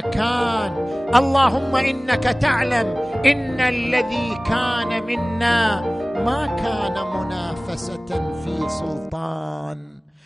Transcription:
<<
  \new Staff \with { instrumentName = "Grand piano" } { \time 3/4 \key bes \major \tempo 4 = 178 <bes' f''>4 <bes' g''>8 <c'' a''>8 <bes' g''>8 <g' ees''>8 | <bes' f''>4. <g' ees''>8 <f' d''>4 | <ees' c''>4. <f' d''>8 <a' ees''>8 <bes' g''>8 | <a' f''>2~ <a' f''>8 <c'' a''>8 |
<d'' bes''>8 <f'' d'''>8 <ees'' c'''>8 <f'' d'''>8 <ees'' c'''>4 | <d'' bes''>4. <c'' a''>8 <bes' g''>8 <g' ees''>8 | <bes' f''>4 <c'' a''>8 <bes' g''>8 <c'' a''>8 <ees'' c'''>8 | <d'' bes''>2~ <d'' bes''>8 r8 |
<bes' g''>4. <ees'' c'''>4. | }
  \new Staff \with { instrumentName = "Grand piano" } { \clef bass \time 3/4 \key bes \major <bes,,, bes,,>4 <f bes d'>4 <f bes d'>4 | <f,, f,>4 <f bes d'>4 <f bes d'>4 | <a,,, a,,>4 <f c' ees'>4 <f c' ees'>4 | <a,,, a,,>4 <f c' ees'>4 <f c' ees'>4 |
<bes,,, bes,,>4 <f bes d'>4 <f bes d'>4 | <f,, f,>4 <f bes d'>4 <f bes d'>4 | <d,, d,>4 <f bes f'>4 <f bes f'>4 | <d,, d,>4 <f bes f'>4 <f bes f'>4 |
<ees,, ees,>4 <g bes ees'>4 <g bes ees'>4 | }
>>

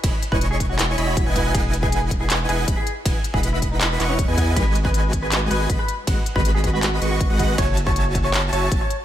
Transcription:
<<
  \new Staff \with { instrumentName = "Digital synth lead" } { \time 4/4 \key cis \minor \tempo 4 = 159 b''16 r8 cis'''4.~ cis'''16 b''8. gis''8. | gis''2~ gis''8 gis''8 b''16 r8. | gis''16 r8 b''4.~ b''16 cis'''8. gis''8. | gis''2~ gis''8 gis''8 b''16 r8. |
fis''16 r8 b''4.~ b''16 cis'''8. fis''8. | a''2~ a''8 a''8 a''16 r8. | }
  \new Staff \with { instrumentName = "Supersaw synth" } { \time 4/4 \key cis \minor <e' cis'' dis'' gis'' b''>16 r8 <e' cis'' dis'' gis'' cis'''>4.~ <e' cis'' dis'' gis'' cis'''>16 <e' cis'' dis'' gis'' b''>8. <e' b' dis'' fis'' gis''>8. | <e' b' fis'' gis''>2~ <e' b' fis'' gis''>8 <e' b' dis'' fis'' gis''>8 <e' b' b''>16 r8. | <e' b' dis'' fis'' gis''>16 r8 <e' b' dis'' fis'' b''>4.~ <e' b' dis'' fis'' b''>16 <e' b' dis'' fis'' cis'''>8. <e' b' dis'' fis'' gis''>8. | <gis fis' b' dis'' gis''>2~ <gis fis' b' dis'' gis''>8 <gis fis' b' dis'' gis''>8 <gis fis' b'>16 r8. |
<gis fis' b' dis'' fis''>16 r8 <gis fis' b' dis'' b''>4.~ <gis fis' b' dis'' b''>16 <gis fis' b' dis'' cis'''>8. <gis fis' b' dis'' fis''>8. | <fis' cis'' e'' gis'' a''>2~ <fis' cis'' e'' gis'' a''>8 <fis' cis'' e'' gis'' a''>8 cis''16 r8. | }
  \new Staff \with { instrumentName = "Clean electric guitar" } { \time 4/4 \key cis \minor r8. b'16 r16 gis'16 r16 fis'8 r8 fis'8 r8. | gis'8 r16 gis'8 r8 gis'8 r16 gis'8 r16 gis'8 r16 | r8. gis'16 r16 e'16 r16 dis'8 r8 cis'8 r8. | b'8 r16 b'8 r8 b'8 r16 b'8 r16 b'8 r16 |
r8. b'16 r16 gis'16 r16 fis'8 r8 fis'8 r8. | cis''8 r16 cis''8 r8 cis''8 r16 cis''8 r16 cis''8 r16 | }
  \new Staff \with { instrumentName = "Sub bass" } { \clef bass \time 4/4 \key cis \minor e,,16 r8 e,,4.~ e,,16 e,,8. e,,8. | e,,2~ e,,8 e,,8 e,,16 r8. | e,,16 r8 e,,4.~ e,,16 e,,8. e,8. | gis,,2~ gis,,8 gis,,8 gis,,16 r8. |
gis,,16 r8 gis,,4.~ gis,,16 gis,,8. gis,,8. | fis,,2~ fis,,8 fis,,8 fis,,16 r8. | }
  \new DrumStaff \with { instrumentName = "Drums" } \drummode { \time 4/4 <hh bd cymr>8 hh16 bd16 hh8 <hh bd>8 <hc hh>8 hh8 <hh bd>8 <hh bd>8 | <hh bd cymr>8 hh16 bd16 hh8 <hh bd>8 <hc hh>8 hh8 <hh bd>8 hh8 | <hh bd cymr>8 hh16 bd16 hh8 <hh bd>8 <hc hh>8 <hc hh>8 <hh bd>8 <hh bd>8 | <hh bd cymr>8 hh16 bd16 hh8 <hh bd>8 <hc hh>8 hh8 <hh bd>8 hh8 |
<hh bd cymr>8 hh16 bd16 hh8 <hh bd>8 <hc hh>8 hh8 <hh bd>8 <hh bd>8 | <hh bd cymr>8 hh16 bd16 hh8 <hh bd>8 <hc hh>8 hh8 <hh bd>8 hh8 | }
>>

